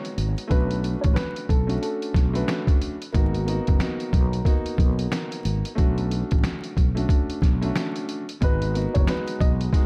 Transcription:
Already playing: grand piano G#3 B3 D#4 F#4, upright piano C#5
0.05 closed hi-hat
0.17 fretless electric bass G#1, closed hi-hat
0.38 closed hi-hat
0.47 fretless electric bass B1, grand piano A3 C#4 D4 F#4, upright piano B4, kick, closed hi-hat
0.71 closed hi-hat
0.84 closed hi-hat
1.01 fretless electric bass A1, upright piano C#5, kick, closed hi-hat
1.14 upright piano B4, snare, closed hi-hat
1.36 closed hi-hat
1.49 fretless electric bass B1, upright piano A4, kick, closed hi-hat
1.67 grand piano A3 C#4 D4 F#4, closed hi-hat
1.82 upright piano A4, closed hi-hat
2.02 closed hi-hat
2.14 fretless electric bass B1, kick, snare, closed hi-hat
2.33 grand piano A3 C#4 D4 F#4, upright piano B4, closed hi-hat
2.48 snare, closed hi-hat
2.67 kick, closed hi-hat
2.82 closed hi-hat
3.02 closed hi-hat
3.13 fretless electric bass G#1, grand piano A#3 B3 D#4 F#4, kick, closed hi-hat
3.34 closed hi-hat
3.46 grand piano A#3 B3 D#4 F#4, closed hi-hat
3.67 fretless electric bass F#1, kick, closed hi-hat
3.79 grand piano A#3 B3 D#4 F#4, snare, closed hi-hat
4.00 closed hi-hat
4.13 fretless electric bass B1, kick, closed hi-hat
4.33 closed hi-hat
4.45 grand piano A#3 B3 D#4 F#4, kick, closed hi-hat
4.66 closed hi-hat
4.78 fretless electric bass B1, kick, closed hi-hat
4.99 closed hi-hat
5.12 snare, closed hi-hat
5.32 closed hi-hat
5.45 fretless electric bass G#1, closed hi-hat
5.65 closed hi-hat
5.75 fretless electric bass B1, grand piano A3 C#4 D4 F#4, kick, closed hi-hat
5.98 closed hi-hat
6.11 closed hi-hat
6.31 fretless electric bass A1, kick, closed hi-hat
6.44 snare, closed hi-hat
6.64 closed hi-hat
6.77 fretless electric bass B1, kick, closed hi-hat
6.95 grand piano A3 C#4 D4 F#4, closed hi-hat
7.09 kick, closed hi-hat
7.30 closed hi-hat
7.42 fretless electric bass B1, kick, snare, closed hi-hat
7.61 grand piano A3 C#4 D4 F#4, closed hi-hat
7.76 snare, closed hi-hat
7.96 closed hi-hat
8.09 closed hi-hat
8.29 closed hi-hat
8.41 fretless electric bass G#1, grand piano G#3 B3 D#4 F#4, upright piano B4, kick, closed hi-hat
8.62 closed hi-hat
8.74 grand piano A#3 B3 D#4 F#4, closed hi-hat
8.94 fretless electric bass F#1, upright piano C#5, kick, closed hi-hat
9.07 grand piano G#3 B3 D#4 F#4, upright piano B4, snare, closed hi-hat
9.28 closed hi-hat
9.40 fretless electric bass B1, upright piano D#5, kick, closed hi-hat
9.61 closed hi-hat
9.73 grand piano G#3 B3 D#4 F#4, kick, closed hi-hat

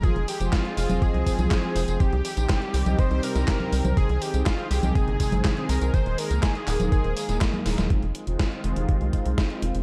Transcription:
0.03 analog synth pad F3 G#3 C4 G#4, analog polysynth F3 C4 F4 G#4 C5, analog synth lead G#4, kick, closed hi-hat, tambourine
0.16 analog synth bass F1, closed hi-hat
0.28 analog synth lead G4, open hi-hat, tambourine
0.40 analog synth bass F1, analog polysynth F3 C4 F4 G#4 C5, closed hi-hat, tambourine
0.53 analog synth lead F4, kick, snare, clap, closed hi-hat, tambourine
0.65 closed hi-hat
0.77 analog synth bass F1, analog synth lead F4, open hi-hat, tambourine
0.89 analog synth bass F1, analog polysynth F3 C4 F4 G#4 D#5, closed hi-hat, tambourine, high conga
1.02 analog synth lead G#4, kick, closed hi-hat, tambourine
1.14 analog synth bass C2, closed hi-hat
1.26 analog polysynth F3 C4 F4 G#4 C5, kick, open hi-hat, tambourine
1.39 analog synth bass C2, closed hi-hat, tambourine, high conga
1.51 kick, snare, clap, closed hi-hat, tambourine
1.63 analog polysynth F3 C4 F4 G#4 C5, closed hi-hat
1.76 analog synth bass F1, open hi-hat, tambourine
1.88 analog synth bass F1, closed hi-hat, tambourine
2.00 analog polysynth C3 C4 D#4 G4 C5, analog synth pad D#3 G3 C4 G4, analog synth lead G4, kick, closed hi-hat, tambourine
2.12 analog synth bass C2, closed hi-hat
2.25 open hi-hat, tambourine
2.37 analog synth bass A#1, analog polysynth C3 C4 D#4 G4 C5, closed hi-hat, tambourine
2.49 kick, snare, clap, closed hi-hat
2.62 closed hi-hat
2.74 analog synth bass C2, open hi-hat, tambourine
2.86 analog synth bass C2, analog polysynth C3 C4 D#4 G4 D#5, closed hi-hat, tambourine, high conga
2.99 analog synth lead C5, kick, closed hi-hat, tambourine
3.11 analog synth bass C2, closed hi-hat
3.23 analog polysynth C3 C4 D#4 G4 C5, analog synth lead A#4, open hi-hat, tambourine
3.35 analog synth bass C2, snare, closed hi-hat, tambourine
3.48 kick, snare, clap, closed hi-hat
3.60 analog polysynth C3 C4 D#4 G4 C5, closed hi-hat, high conga
3.72 analog synth bass C2, open hi-hat, tambourine
3.85 analog synth bass C2, closed hi-hat, tambourine, high conga
3.97 analog polysynth C3 C4 D#4 G#4 C5, analog synth pad G#3 G#4, analog synth lead G#4, kick, closed hi-hat, tambourine
4.09 analog synth bass C2, closed hi-hat
4.21 analog synth lead G4, open hi-hat, tambourine
4.34 analog synth bass C2, analog polysynth C3 C4 D#4 G#4 C5, closed hi-hat, tambourine
4.46 analog synth lead F4, kick, snare, clap, closed hi-hat, tambourine
4.59 closed hi-hat
4.71 analog synth bass C2, analog synth lead G4, open hi-hat, tambourine
4.83 analog synth bass C2, analog polysynth C3 C4 D#4 G#4 D#5, closed hi-hat, tambourine, high conga
4.95 analog synth lead G#4, kick, closed hi-hat, tambourine
5.08 analog synth bass G1, closed hi-hat
5.20 analog polysynth C3 C4 D#4 G#4 C5, kick, open hi-hat, tambourine
5.32 analog synth bass G1, closed hi-hat, tambourine, high conga
5.45 kick, snare, clap, closed hi-hat, tambourine
5.57 analog polysynth C3 C4 D#4 G#4 C5, closed hi-hat
5.69 analog synth bass C2, analog synth lead A#4, open hi-hat, tambourine
5.81 analog synth bass C2, closed hi-hat, tambourine
5.94 analog polysynth D#3 A#3 D#4 G#4 A#4, analog synth pad A#3, analog synth lead C5, kick, closed hi-hat, tambourine
6.06 analog synth bass D#1, closed hi-hat
6.18 analog synth lead A#4, open hi-hat, tambourine
6.31 analog synth bass C#2, analog polysynth D#3 A#3 D#4 G#4 A#4, closed hi-hat, tambourine
6.43 analog synth lead G#4, kick, snare, clap, closed hi-hat, tambourine
6.55 closed hi-hat
6.68 analog synth bass D#1, clap, open hi-hat, tambourine
6.80 analog synth bass D#1, analog polysynth D#3 A#3 D#4 G#4 C5, closed hi-hat, tambourine, high conga
6.92 analog synth lead G#4, kick, closed hi-hat, tambourine
7.04 analog synth bass D#1, closed hi-hat
7.16 analog polysynth D#3 A#3 D#4 G#4 A#4, open hi-hat, tambourine
7.29 analog synth bass D#1, snare, closed hi-hat, tambourine
7.41 kick, snare, clap, closed hi-hat, tambourine
7.53 analog polysynth D#3 A#3 D#4 G#4 A#4, closed hi-hat, high conga
7.66 analog synth bass D#1, snare, open hi-hat, tambourine
7.78 analog synth bass D#1, snare, closed hi-hat, tambourine, high conga
7.90 analog synth pad D#3 G#3 C4 F4, analog polysynth G#3 C4 D#4 F4, kick, closed hi-hat
8.03 analog synth bass F1, closed hi-hat
8.15 closed hi-hat
8.27 analog synth bass F1, analog polysynth G#3 C4 D#4 F4, closed hi-hat
8.39 kick, snare, closed hi-hat
8.52 closed hi-hat
8.64 analog synth bass F1, closed hi-hat
8.76 analog synth bass F1, analog polysynth G#3 C4 D#4 G4, closed hi-hat
8.89 kick, closed hi-hat
9.01 analog synth bass C2, closed hi-hat
9.13 analog polysynth G#3 C4 D#4 F4, kick, closed hi-hat
9.26 analog synth bass C2, closed hi-hat
9.38 kick, snare, closed hi-hat
9.50 analog polysynth G#3 C4 D#4 F4, closed hi-hat
9.62 analog synth bass F1, closed hi-hat
9.75 analog synth bass F1, closed hi-hat

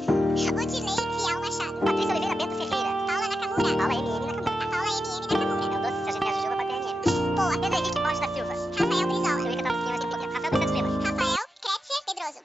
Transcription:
Already playing: upright piano C4 D#4 F4 A4
0.08 upright piano D#2 A#2 G3 A#3 D#4 F4 G4
0.98 clean electric guitar A#4
1.81 upright piano G3 A#3 D#4 F4 G4
1.86 clean electric guitar A4
2.73 clean electric guitar G4
3.57 upright piano D#2 A#2 G3 A#3 D#4 F4 G4, clean electric guitar A#4
4.47 clean electric guitar A4
5.30 upright piano G3 A#3 D#4 F4 A4
5.35 clean electric guitar G4
6.22 clean electric guitar G4
7.06 upright piano A#1 F2 F3 A#3 D4 F4 A#4, clean electric guitar A#4
7.73 clean electric guitar C5
7.96 clean electric guitar D5
8.79 upright piano F3 A#3 D4 F4 G4, clean electric guitar C5
9.70 clean electric guitar A#4
10.52 upright piano G#1 D#2 G#3 C4 D#4 G#4 C5, clean electric guitar D5
11.21 clean electric guitar C5

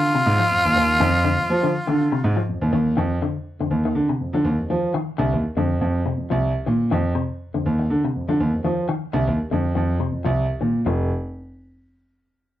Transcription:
Already playing: tenor saxophone F4
0.15 clean electric guitar C3
0.26 grand piano G#2
0.39 clean electric guitar F3
0.51 grand piano F2
0.65 grand piano D#2
0.76 grand piano D#2, clean electric guitar D#3
1.00 grand piano F2, clean electric guitar D#3
1.25 clean electric guitar D3
1.39 grand piano F2
1.50 grand piano F3
1.63 clean electric guitar D3
1.87 grand piano D3, clean electric guitar D#3
2.12 clean electric guitar C3
2.24 grand piano G#2
2.36 clean electric guitar F3
2.49 grand piano F2
2.62 grand piano D#2
2.73 grand piano D#2, clean electric guitar D#3
2.97 grand piano F2, clean electric guitar D#3
3.22 clean electric guitar D3
3.60 grand piano F2, clean electric guitar D3
3.71 grand piano D#2
3.85 clean electric guitar D#3
3.95 grand piano D3
4.09 clean electric guitar C3
4.21 grand piano F2
4.33 grand piano D3, clean electric guitar F3
4.45 grand piano D#2
4.58 grand piano F2
4.70 clean electric guitar D#3, grand piano F3
4.94 clean electric guitar D#3
5.18 grand piano C2, clean electric guitar D3
5.33 grand piano D#2
5.57 grand piano F2, clean electric guitar D3
5.81 grand piano F2, muted clean electric guitar stroke
6.06 clean electric guitar C3
6.17 grand piano F2
6.30 grand piano C2, clean electric guitar F3
6.66 grand piano A#2, clean electric guitar D#3
6.91 grand piano F2, clean electric guitar D#3
7.15 clean electric guitar C3
7.54 grand piano F2, clean electric guitar D3
7.66 grand piano D#2
7.79 muted clean electric guitar stroke
7.90 grand piano D3
8.04 clean electric guitar C3
8.15 grand piano F2
8.28 grand piano D3, clean electric guitar F3
8.40 grand piano D#2
8.54 grand piano F2
8.64 clean electric guitar D#3, grand piano F3
8.89 clean electric guitar D#3
9.13 grand piano C2, clean electric guitar D3
9.27 grand piano D#2
9.51 grand piano F2, clean electric guitar D3
9.75 grand piano F2, clean electric guitar D#3
10.00 clean electric guitar C3
10.12 grand piano F2
10.25 grand piano C2, clean electric guitar F3
10.61 grand piano A#2, clean electric guitar D#3
10.86 grand piano F1, clean electric guitar F3

